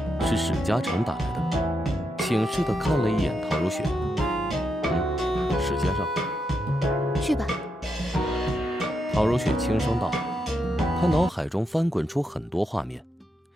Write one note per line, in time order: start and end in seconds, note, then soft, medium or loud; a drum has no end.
0.00 0.21 C#2 medium
0.00 0.23 B2 medium
0.00 0.20 B3 medium
0.00 0.21 C#4 soft
0.00 0.23 D#4 medium
0.00 0.23 C#5 medium
0.06 high conga medium
0.19 0.66 E2 medium
0.19 1.19 E3 medium
0.19 1.19 B3 medium
0.19 1.20 C#4 medium
0.19 0.53 E4 medium
0.19 1.20 G4 medium
0.19 kick loud
0.19 closed hi-hat medium
0.19 muted conga soft
0.53 0.91 C#4 medium
0.53 kick medium
0.53 closed hi-hat medium
0.53 muted conga soft
0.86 1.94 B3 medium
0.86 cross-stick medium
0.86 closed hi-hat medium
0.86 high conga medium
1.20 1.36 B2 medium
1.20 kick medium
1.20 closed hi-hat medium
1.37 1.52 E3 medium
1.37 low conga medium
1.52 1.83 E2 medium
1.52 2.52 E3 medium
1.52 2.52 B3 medium
1.52 2.52 C#4 medium
1.52 2.53 E4 medium
1.52 kick medium
1.52 closed hi-hat medium
1.86 2.02 F#2 medium
1.86 kick medium
1.86 closed hi-hat medium
1.86 muted conga soft
1.86 low conga medium
2.19 2.89 G4 medium
2.19 cross-stick loud
2.19 closed hi-hat medium
2.19 high conga medium
2.53 2.86 F#1 medium
2.53 closed hi-hat medium
2.70 high conga medium
2.84 3.31 G#1 medium
2.84 3.85 F#3 medium
2.84 3.84 G#3 medium
2.84 3.84 D#4 medium
2.84 3.22 F4 medium
2.84 3.85 B4 medium
2.84 kick loud
2.84 closed hi-hat medium
2.84 muted conga soft
3.18 3.88 D#4 medium
3.18 kick medium
3.18 closed hi-hat medium
3.18 muted conga soft
3.51 cross-stick medium
3.51 closed hi-hat medium
3.51 high conga medium
3.85 4.01 D#2 medium
3.85 4.19 F#4 medium
3.85 kick medium
3.85 closed hi-hat medium
4.02 4.17 G#2 medium
4.02 low conga medium
4.17 4.48 G#1 medium
4.17 4.85 F#3 medium
4.17 4.84 G#3 medium
4.17 4.84 D#4 medium
4.17 4.50 F4 medium
4.17 4.85 G#4 medium
4.17 kick medium
4.17 closed hi-hat medium
4.50 4.67 B1 medium
4.50 4.88 D#4 medium
4.50 closed hi-hat medium
4.50 muted conga soft
4.50 low conga medium
4.82 5.14 D2 medium
4.82 5.37 D3 medium
4.82 5.38 C4 medium
4.82 5.38 E4 medium
4.82 4.92 F4 medium
4.82 cross-stick loud
4.82 closed hi-hat medium
4.82 high conga medium
4.86 5.18 F#4 medium
4.91 5.42 F#4 medium
5.18 5.47 B1 medium
5.18 5.49 F#4 medium
5.18 closed hi-hat medium
5.35 cross-stick soft
5.35 high conga medium
5.49 5.96 C#2 medium
5.49 6.49 C#3 medium
5.49 6.49 C#4 medium
5.49 6.49 F4 medium
5.49 6.50 B4 medium
5.49 7.46 B4 medium
5.49 kick loud
5.49 closed hi-hat medium
5.49 muted conga soft
5.83 kick medium
5.83 closed hi-hat medium
5.83 muted conga soft
6.16 cross-stick medium
6.16 closed hi-hat medium
6.16 high conga medium
6.49 6.65 G#2 medium
6.49 kick medium
6.49 closed hi-hat medium
6.67 7.10 C#3 medium
6.67 low conga medium
6.81 7.81 C#3 medium
6.81 7.81 C#4 medium
6.81 6.90 E4 medium
6.81 7.82 B4 medium
6.81 kick medium
6.81 closed hi-hat medium
6.89 7.85 F4 medium
7.15 kick medium
7.15 closed hi-hat medium
7.15 low conga medium
7.33 7.47 C#2 medium
7.48 cross-stick loud
7.48 closed hi-hat medium
7.48 high conga medium
7.82 8.11 A#1 medium
7.82 open hi-hat medium
7.99 high conga medium
8.14 8.60 B1 medium
8.14 9.13 B2 medium
8.14 9.13 B3 medium
8.14 9.14 D#4 medium
8.14 8.78 F#4 medium
8.14 9.14 A#4 medium
8.14 kick loud
8.14 crash medium
8.14 muted conga soft
8.47 kick medium
8.47 closed hi-hat medium
8.47 muted conga soft
8.80 9.50 D#4 medium
8.80 cross-stick medium
8.80 closed hi-hat medium
8.80 high conga medium
9.13 9.30 F#2 medium
9.13 kick medium
9.13 closed hi-hat medium
9.31 9.45 B2 medium
9.31 low conga medium
9.46 9.76 B1 medium
9.46 10.45 B2 medium
9.46 10.46 B3 medium
9.46 9.82 C#4 medium
9.46 10.46 D#4 medium
9.46 10.46 A#4 medium
9.46 kick medium
9.46 closed hi-hat medium
9.79 9.96 C#2 medium
9.79 10.49 B3 medium
9.79 closed hi-hat medium
9.79 low conga medium
10.12 cross-stick loud
10.12 closed hi-hat medium
10.12 high conga medium
10.46 10.79 C#2 medium
10.46 10.80 A#3 medium
10.46 closed hi-hat medium
10.64 high conga medium
10.78 11.24 E2 medium
10.78 11.29 E3 medium
10.78 11.29 B3 medium
10.78 11.29 C#4 medium
10.78 11.29 G4 medium
10.78 kick loud
10.78 closed hi-hat medium
10.78 muted conga soft
11.11 kick medium
11.11 closed hi-hat medium
11.11 muted conga soft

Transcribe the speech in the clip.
是史嘉诚打来的，请示的看了一眼陶如雪，嗯，史先生，去吧。陶如雪轻声道：“她脑海中翻滚出很多画面。